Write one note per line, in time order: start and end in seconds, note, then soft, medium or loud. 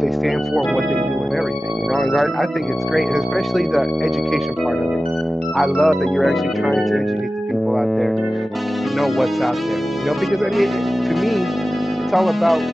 0.00 0.60 D2 loud
0.28 0.32 F4 medium
0.28 0.63 F#4 medium
0.62 1.58 C#2 loud
0.62 1.07 E3 medium
0.62 1.07 B3 soft
0.62 1.08 D#4 medium
0.62 1.28 G#4 medium
1.31 1.93 C#5 loud
1.61 2.31 A1 medium
1.94 2.58 E5 loud
2.27 2.57 D#3 medium
2.27 2.57 E3 medium
2.27 2.57 B3 soft
2.59 3.55 B1 medium
2.59 4.54 C#5 loud
3.59 4.54 D#2 loud
4.56 5.51 E2 medium
4.56 5.00 E3 medium
4.56 5.00 B3 medium
4.56 5.01 D#4 medium
5.05 5.21 F#5 loud
5.42 5.56 E5 medium
5.54 6.50 F#2 medium
5.54 5.71 C#5 loud
5.75 5.88 E5 loud
5.93 6.06 B4 loud
6.07 6.21 G#4 loud
6.24 6.52 E3 medium
6.24 6.52 B3 soft
6.24 6.52 D#4 medium
6.24 6.38 B4 medium
6.39 6.53 F#4 medium
6.53 7.22 G#2 loud
6.53 6.98 F#3 medium
6.53 6.98 A3 medium
6.53 6.70 C4 medium
6.73 6.86 F#4 loud
6.87 7.18 G#3 medium
7.17 7.20 G3 medium
7.17 7.51 G#3 loud
7.51 8.46 A2 loud
8.17 8.46 F#3 soft
8.17 8.47 A3 soft
8.17 8.47 C4 medium
8.50 9.45 G#2 medium
8.50 8.83 B3 soft
8.50 8.84 E4 medium
8.50 8.84 F4 medium
8.50 8.83 A4 soft
8.55 8.86 B3 medium
8.84 12.41 E3 medium
8.84 12.40 B3 medium
8.84 9.18 C#4 medium
8.84 12.40 G#4 medium
8.84 12.40 D#5 medium
9.20 9.48 D#4 medium
9.47 10.43 C#2 medium
9.54 10.17 E4 medium
10.17 10.26 C#4 medium
10.46 11.42 B1 medium
10.52 11.14 B3 medium
11.15 12.15 B3 medium
11.45 12.14 G#1 medium
12.16 12.47 G#3 medium
12.41 12.73 E1 medium
12.41 12.73 B3 medium
12.41 12.73 D#4 medium
12.41 12.73 E4 medium
12.41 12.73 G#4 medium
12.49 12.73 B3 medium